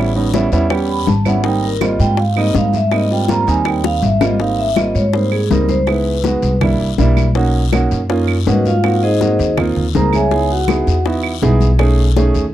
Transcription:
Already playing: A1 B3 C#4 E4
0.15 G3 B3 C#4 D#4, high conga
0.34 G3 B3 C#4 E4, high bongo, high conga, short guiro
0.52 E2 G3 B3 C#4 E4, high bongo, high conga, short guiro
0.70 G3 B3 C#4 G4, high bongo, high conga, long guiro, claves
0.89 B5, high bongo, high conga
1.07 G#1 A5, high bongo, low bongo, high conga, short guiro
1.25 G3 B3 C#4 E4 F#5, high bongo, high conga, short guiro, claves
1.44 G3 A#3 C4 D#4 G5, high bongo, long guiro
1.63 A#4, high conga
1.81 G3 A#3 C4 F4 D#5, high bongo, high conga, short guiro, claves
1.99 G#2 G5, high bongo, short guiro
2.17 F5, high bongo, high conga, long guiro
2.36 G3 A#3 C4 D#4 D#5, high bongo, high conga, claves
2.55 G#2 F5, high bongo, low bongo, high conga, short guiro
2.73 E5, high bongo, high conga, short guiro
2.91 G3 A#3 C4 D#4 D#5, high bongo, high conga, long guiro, claves
3.11 G3 A#3 C4 F4 G5, high conga
3.28 G3 A#3 C4 F4 A#5, high bongo, high conga, short guiro
3.47 D#2 G3 A#3 C4 D#4 G#5, high bongo, high conga, short guiro
3.65 G3 A#3 C4 D#4 G5, high bongo, high conga, long guiro, claves
3.84 F5, high bongo
4.03 G#1 E5, high conga, short guiro
4.21 G3 A#3 C4 F4 D#5, low bongo, high conga, short guiro, claves
4.40 G3 A#3 C4 D#4 F5, high bongo, long guiro
4.58 E5, high conga
4.76 G3 A#3 C4 F4 D#5, high bongo, high conga, short guiro, claves
4.95 G#2 C#5, high bongo, high conga, short guiro
5.13 G3 A#3 C4 D#4 C5, high bongo, high conga, long guiro
5.32 G#4, high bongo, high conga, claves
5.50 C#2 G3 A#3 C4 D#4 A#4, high bongo, low bongo, high conga, short guiro
5.69 C5, high bongo, high conga, short guiro
5.87 G#3 B3 D#4 E4 B4, high bongo, high conga, long guiro, claves
6.06 high conga
6.24 G#3 B3 D#4 F#4, high bongo, high conga, short guiro
6.42 C2, high bongo, high conga, short guiro
6.61 G3 A#3 D4 E4, high bongo, high conga, low conga, long guiro, claves
6.80 C2, high bongo, high conga
6.98 B1 G3 A#3 D4 E4, high bongo, low bongo, high conga, short guiro
7.17 high bongo, high conga, short guiro, claves
7.35 A#3 C#4 D#4 F#4, high bongo, high conga, long guiro
7.72 A#3 C#4 D#4 F#4, high bongo, high conga, short guiro, claves
7.91 F#2, high bongo, high conga, short guiro
8.09 A#3 C#4 D#4 F4, high bongo, high conga, long guiro
8.28 high bongo, high conga, claves
8.46 G#2 A#3 C#4 D#4 F#4 B4 D#5 F#5, high bongo, low bongo, high conga, short guiro
8.65 F4 F5, high bongo, high conga, short guiro
8.84 A#3 C4 D#4 F#4, high bongo, high conga, long guiro, claves
9.02 D#4 G#4 C5 D#5, high conga
9.21 A#3 C4 D#4 F#4, high bongo, high conga, short guiro
9.39 D#2, high bongo, high conga, short guiro
9.57 A#3 C4 D#4 F4, high bongo, high conga, low conga, long guiro, claves
9.76 D#2, high bongo, high conga, low conga
9.95 C#2 A#3 C4 D#4 G#4 A#4 A#5, high bongo, low bongo, high conga, short guiro
10.13 G#4 C#5 E5 G#5, high bongo, high conga, short guiro, claves
10.31 B3 D#4 E4 G#4, high bongo, high conga, long guiro
10.50 F#4 F#5, high conga
10.68 B3 D#4 E4 G#4, high bongo, high conga, short guiro, claves
10.87 E2, high bongo, high conga, short guiro
11.05 B3 D#4 E4 F#4, high bongo, high conga, long guiro
11.23 high bongo, high conga, claves
11.42 B1 B3 D#4 E4 G#4, high bongo, low bongo, high conga, short guiro
11.60 high bongo, high conga, short guiro
11.79 A3 C#4 D#4 G#4, high bongo, long guiro, claves
11.98 high conga
12.16 A3 C#4 D#4 G#4, high bongo, high conga, short guiro
12.35 D#2, high bongo, high conga, short guiro

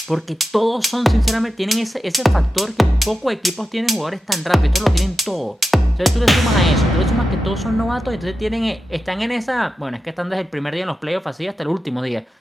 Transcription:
0.41 closed hi-hat
0.84 closed hi-hat
1.06 kick
1.28 closed hi-hat
1.71 closed hi-hat
2.15 closed hi-hat
2.26 kick
2.58 closed hi-hat
2.80 kick
3.02 closed hi-hat
3.45 closed hi-hat
3.89 closed hi-hat
4.32 closed hi-hat
4.54 kick
4.76 closed hi-hat
4.86 kick
4.97 closed hi-hat
5.19 closed hi-hat
5.63 closed hi-hat
5.73 kick
6.06 kick, closed hi-hat
6.28 snare, floor tom, crash, impact

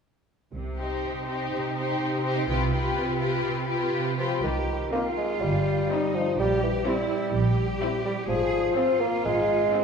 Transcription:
0.53 C2 C3
0.78 D#4 G4 C5
1.03 C3
1.27 D#4 G4 C5
1.52 C3
1.76 D#4 G4 C5
2.00 C3
2.24 D#4 G4 C5
2.47 C2 C3 F4 G4 B4
2.71 F4 G4 B4
2.96 C3
3.19 F4 G4 B4
3.43 C3
3.67 F4 G4 B4
3.92 C3
4.18 F3 F4 G4 B4
4.43 C2 D#3 G4
4.92 A#3 C4 D#4 F4 C5
5.17 G#3
5.42 G1 G3
5.89 C4 D#4 C5
6.15 F3
6.38 A#1 G3 G4
6.63 E3
6.86 G3 C4 E4 C5
7.34 A#1 G4
7.82 C4 E4 C5
8.05 G3
8.28 G#1 F3 G#4
8.76 C4 F4 C5
9.00 A#3
9.25 G#1 G#3
9.74 C4 F4 C5

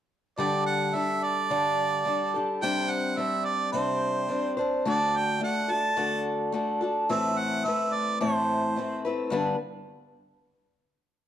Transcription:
0.38 G2 D3 G3 D4 G4 A4 D5
0.66 F#5
0.93 G3 D4 G4 A4 E5
1.23 D5
1.50 G2 D3 G3 D4 G4 A4
2.05 G3 D4 G4 A4
2.34 G3 D4 G4 A4
2.62 C3 G3 C4 D4 C5 G5
2.91 F#5
3.17 G3 C4 D4 C5 E5
3.45 D5
3.72 C3 G3 C4 D4 C5
4.28 G3 C4 D4 C5
4.57 C4 D4 C5
4.85 D3 A3 D4 F#4 A4 D5
5.17 G5
5.40 A3 D4 F#4 A4 F#5
5.68 D4 F#4 A4 A5
5.97 D3 A3 D4 F#4 A4
6.52 A3 D4 F#4 A4
6.81 D4 F#4 A4
7.09 A2 E3 A3 C4 E4 B4 E5
7.38 F#5
7.65 A3 C4 E4 B4 E5
7.93 D5
8.20 A2 E3 A3 C4 E4 C5
8.76 A3 C4 E4 B4
9.05 A3 C4 E4 B4
9.30 G2 D3 G3 B3 D4 B4

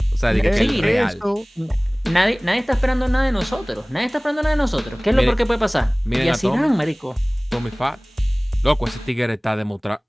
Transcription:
0.00 kick, ride
0.34 kick, ride
0.69 snare, hi-hat pedal, ride
1.03 ride
1.36 ride
1.70 kick, ride
2.05 snare, hi-hat pedal, ride
2.26 snare
2.39 ride
2.58 ride
2.72 kick, ride
3.07 kick, ride
3.41 snare, hi-hat pedal, ride
3.75 ride
4.09 ride
4.43 kick, ride
4.78 snare, hi-hat pedal, ride
4.99 snare
5.11 kick, ride
5.31 ride
5.45 ride
5.80 kick, ride
6.14 snare, hi-hat pedal, ride
6.49 ride
6.69 ride
6.82 ride
7.16 kick, ride
7.37 ride
7.51 snare, hi-hat pedal, ride
7.72 snare
7.85 ride
8.04 ride
8.17 kick, ride
8.52 kick, ride
8.86 snare, hi-hat pedal, ride

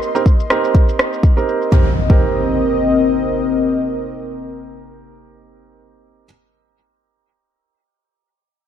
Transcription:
Already playing: C4 D#4 G4 A#4 D#5 C6
0.02 shaker
0.15 C4 D#4 G4 A#4, shaker
0.26 kick, shaker
0.40 shaker
0.50 C4 D#4 G4 A#4, cross-stick, shaker
0.64 shaker
0.75 kick, shaker
0.89 shaker
0.99 cross-stick, shaker
1.13 shaker
1.23 kick, shaker
1.37 C4 D#4 G4 A#4, shaker
1.49 shaker
1.62 shaker
1.72 C4 D#4 G4 A#4 D#5, kick, impact
2.10 C4 D#4 G4 A#4, kick

